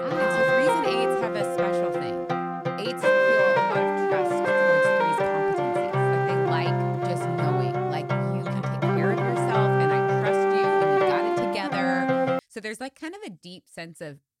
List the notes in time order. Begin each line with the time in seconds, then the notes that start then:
0.11 F3 C4
0.16 C5
0.47 F3 C4
0.66 F3 C4 A#4
0.85 F3 C4 G4
1.15 G4
1.22 F3 C4 F4
1.39 F3 C4
1.58 F3 C4
1.94 F3 C4
2.29 F3 C4
2.65 F3 C4
2.85 F3 C4
3.02 G3 D4 C5
3.39 G3 D4
3.56 G3 D4 A#4
3.72 G3 D4 G4
4.09 G3 D4 F4
4.30 G3 D4
4.45 G3 D4 C5
4.84 G3 D4
5.00 A#4
5.18 G3 D4 G4
5.54 G3 F4
5.58 D4
5.75 G3 D4
5.91 C3 G3 G4
6.28 C3 G3
6.45 C3 G3 F4
6.65 C3 G3
6.98 C3 F4
7.03 G3
7.20 C3 G3
7.38 C3 G3
7.49 F#4
7.62 F4
7.74 C3 G3 F#4
7.91 F4
8.09 C3 G3
8.46 C3 G3
8.63 C3 G3
8.82 C3 G3 F4
8.89 G4
8.96 F4
9.04 G4
9.11 F4
9.17 C3 G3 G4
9.29 F4
9.36 C3 G3
9.51 C3 G3 G4
9.90 C3 G3
10.08 C3 G3
10.24 G3 D4 G4
10.63 G3 D4
10.81 G3 D4
10.98 G3 D4 F4
11.37 G3 D4
11.63 D4
11.71 F3 C4
12.08 F3 C4
12.27 F3 C4